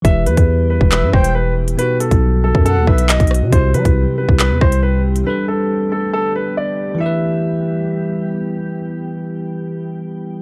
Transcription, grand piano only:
\new Staff \with { instrumentName = "Grand piano" } { \time 4/4 \key e \minor \tempo 4 = 138 e''8 b'4 b'8 b'8 c''8 b'8 r8 | b'8 a'4 a'8 a'8 b'8 dis''4 | c''8 b'4 b'8 b'8 c''8 b'8 r8 | b'8 a'4 a'8 a'8 b'8 d''4 |
e''2. r4 | r1 | }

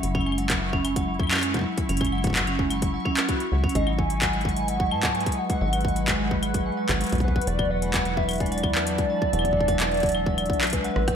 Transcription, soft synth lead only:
\new Staff \with { instrumentName = "Soft synth lead" } { \time 4/4 \key fis \minor \tempo 4 = 129 r1 | r1 | dis''8 gis''4. fis''8 a''8 gis''8 fis''8~ | fis''4. r2 b'8 |
d''8 fis''4 e''8 d''2~ | d''2. b'4 | }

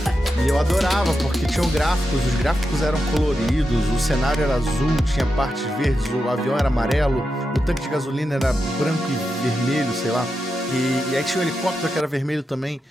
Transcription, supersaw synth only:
\new Staff \with { instrumentName = "Supersaw synth" } { \time 4/4 \key fis \major \tempo 4 = 140 <gis cis' eis' b' eis''>4. <gis cis' eis' b' ais''>4 r4. | <ais eis' fis' cis'' eis''>4. <ais eis' fis' cis'' gis''>4 r16 <ais eis' fis' cis'' fis''>8 <ais eis' fis' cis'' dis''>8. | <ais dis' fis' cis'' fis''>4. <ais dis' fis' cis'' ais''>4 r16 <ais dis' fis' cis'' gis''>8 <ais dis' fis' cis'' eis''>8. | <gis dis' fis' b' fis''>4. <gis dis' fis' b' ais''>4 r16 <gis dis' fis' b' gis''>8 <gis dis' fis' b' eis''>8. |
<gis cis' eis' b' eis''>4. <gis cis' eis' b' ais''>4 r4 <ais eis' fis' cis'' eis''>8~ | <ais eis' fis' cis'' eis''>1~ | <ais eis' fis' cis'' eis''>1 | }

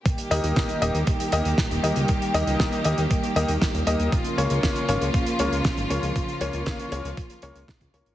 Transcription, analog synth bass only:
\new Staff \with { instrumentName = "Analog synth bass" } { \clef bass \time 4/4 \key ees \mixolydian \tempo 4 = 118 r8 ees,16 ees,16 r8 ees,,16 ees,16 r8 ees,16 ees,16 r16 ees,,16 ees,16 des,16 | r8 ees,16 des,16 r8 ees,16 ees,16 r8 ees,16 ees,16 r16 ees,16 ees,16 ees,16 | r8 des,16 des,16 r8 aes,,16 des,16 r8 des,16 des,16 r16 aes,,16 des,16 des,16 | r8 des,16 des,16 r8 des,16 des,16 r8 des,16 des,16 r16 des,16 des,16 aes,,16 | }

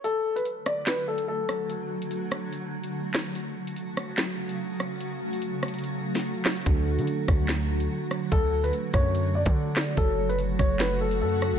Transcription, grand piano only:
\new Staff \with { instrumentName = "Grand piano" } { \time 4/4 \key d \lydian \tempo 4 = 145 a'8. b'16 r8 d''8 b'8 a'8 a'4 | r1 | r1 | r1 |
r1 | a'8. b'16 r8 cis''4 d''4. | a'8. b'16 r8 cis''8 b'8 a'8 a'4 | }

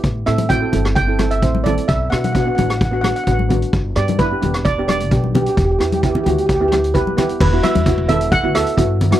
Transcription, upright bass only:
\new Staff \with { instrumentName = "Upright bass" } { \clef bass \time 4/4 \key e \minor \tempo 4 = 130 a,,8 a,4 g,,4. a,,4 | b,,8 b,4 a,,4. a,,4 | g,,8 g,4 e,,4. b,,4 | e,,8 e,4 d,4. e,,4 |
e,,8 r16 e,8 e,,4 d,8 r16 g,4 | }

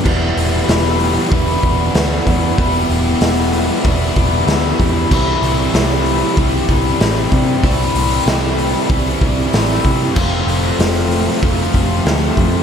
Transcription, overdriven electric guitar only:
\new Staff \with { instrumentName = "Overdriven electric guitar" } { \clef bass \time 4/4 \key c \major \tempo 4 = 95 <e, b, e g b e'>2 <e, b, e g b e'>2 | <e, b, e g b e'>2 <e, b, e g b e'>2 | <c e g c' e'>2 <c e g c' e'>2 | <c e g c' e'>2 <c e g c' e'>2 |
<f, c f a c' f'>2 <f, c f a c' f'>2 | }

